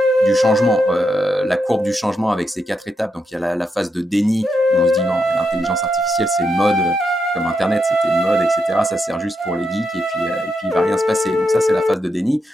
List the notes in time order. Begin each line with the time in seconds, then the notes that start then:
Already playing: C5
4.43 C5
4.47 D5
4.53 C5
4.98 E5
5.64 F5
6.42 G5
7.00 F5
7.41 F5
7.49 E5
9.38 F5
9.49 E5
10.72 A4